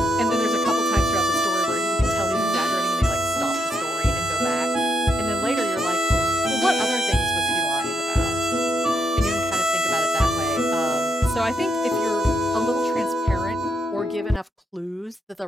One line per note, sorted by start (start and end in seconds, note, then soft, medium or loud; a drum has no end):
0.00 0.56 E3 medium
0.00 0.66 E4 medium
0.00 1.67 G#4 medium
0.00 0.31 B4 medium
0.30 2.34 B3 soft
0.30 0.63 D5 medium
0.65 1.33 E4 medium
0.65 1.67 D5 medium
0.97 1.60 E2 medium
0.97 kick medium
1.34 2.02 E4 soft
1.66 3.71 G#4 medium
1.66 2.00 E5 medium
1.99 2.63 E3 medium
1.99 2.69 E4 medium
1.99 2.36 E5 medium
1.99 kick medium
2.34 2.53 A3 medium
2.34 3.03 D5 medium
2.53 3.04 B3 soft
2.69 3.36 E4 medium
3.02 3.65 E2 medium
3.02 3.67 E5 medium
3.02 kick medium
3.36 3.54 C#4 medium
3.54 4.05 E4 soft
3.71 5.76 G#4 medium
3.71 4.77 E5 medium
4.04 4.67 E3 medium
4.04 4.75 E4 medium
4.04 kick medium
4.40 6.44 B3 medium
4.75 5.41 E4 medium
4.75 5.11 G#5 medium
5.07 5.69 E2 medium
5.07 5.76 E5 medium
5.07 kick medium
5.42 5.57 C#4 medium
5.57 6.10 E4 soft
5.77 7.84 G#4 medium
5.77 6.48 E5 medium
6.10 6.73 E3 medium
6.10 6.79 E4 medium
6.10 kick medium
6.45 6.61 A3 medium
6.45 7.15 G5 medium
6.61 7.13 B3 soft
6.79 7.48 E4 medium
7.13 7.76 E2 medium
7.13 7.83 G#5 medium
7.13 kick medium
7.49 8.17 E4 medium
7.82 9.87 G#4 medium
7.82 8.87 E5 medium
8.16 8.78 E3 medium
8.16 8.85 E4 medium
8.16 kick medium
8.51 10.56 B3 medium
8.86 9.53 E4 medium
8.86 9.19 D5 medium
9.18 9.80 E2 medium
9.18 9.51 E5 medium
9.18 kick medium
9.51 10.21 E4 medium
9.51 10.23 E5 medium
9.88 11.20 G#4 medium
10.20 10.83 E3 medium
10.20 10.90 E4 medium
10.20 10.59 D5 medium
10.20 kick medium
10.57 11.20 B3 medium
10.57 11.28 E5 medium
10.91 11.57 E4 medium
11.22 11.85 E2 medium
11.22 kick medium
11.26 13.98 B4 medium
11.58 12.26 E4 medium
11.91 13.96 G#4 medium
12.25 12.88 E3 medium
12.25 12.95 E4 medium
12.25 kick medium
12.61 14.36 B3 medium
12.95 13.63 E4 medium
13.28 13.90 E2 medium
13.28 kick medium
13.63 14.36 E4 medium
13.98 14.36 G#4 medium
14.30 14.36 E2 medium
14.30 kick medium